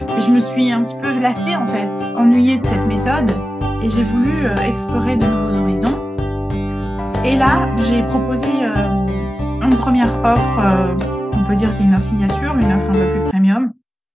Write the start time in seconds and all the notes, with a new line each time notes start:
Already playing: G3 C4 D4 G4 C5 G5
0.08 C3 G4
0.40 C4
0.72 D4
1.04 G4
1.36 G3
1.67 D4 G4 C5 G5
2.00 G4
2.33 G2
2.63 G1 G2 D4 G4 B4 F5, cajon bass
2.73 G5
2.97 B3, cajon slap
3.13 cajon slap
3.27 D4, cajon slap, tambourine
3.61 G1 G4, cajon bass
3.77 cajon slap
3.93 G3
4.25 B1 D4, cajon slap
4.56 G4, cajon slap, tambourine
4.88 F1 D4
5.05 cajon slap
5.20 G1 G2 D4 G4 B4 E5, cajon bass
5.54 B3, cajon slap
5.70 cajon slap
5.85 D4, cajon slap, tambourine
6.18 G1 G4, cajon bass
6.34 cajon slap
6.50 G3, cajon bass
6.82 A1 D4, cajon slap
6.99 F5 B5
7.13 G1 G4 E5 A5, cajon slap, tambourine
7.30 D5 G5
7.44 C2 C3 D4 G4 C5 G5, cajon bass
7.63 cajon slap
7.78 C3 G4
8.10 C4
8.27 cajon slap
8.43 D4, cajon slap, tambourine
8.75 C2 G4, cajon bass
8.91 cajon slap
9.08 G3
9.39 C2 D4, cajon slap
9.71 G4, cajon slap, tambourine
10.02 B1 D4 G4 C5 G5
10.20 cajon slap
10.36 C2 C3 G4, cajon bass
10.68 C4
10.84 cajon slap
10.99 D4, cajon slap, tambourine
11.32 C2 G4, cajon bass
11.49 cajon slap
11.65 G3, cajon bass
11.97 C2 D4, cajon bass
12.13 cajon slap
12.29 D2 G4, cajon slap, tambourine
12.59 D2 D3 D4 F4 A4, cajon bass
12.63 F5
12.78 cajon slap
12.93 D3 A4
13.25 D4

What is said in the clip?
Mais je me suis un petit peu lassée, en fait, ennuyée de cette méthode. Et j'ai voulu euh, explorer de nouveaux horizons. Et là, j'ai proposé euh, une première offre, euh, on peut dire c'est une offre signature, une offre un peu plus premium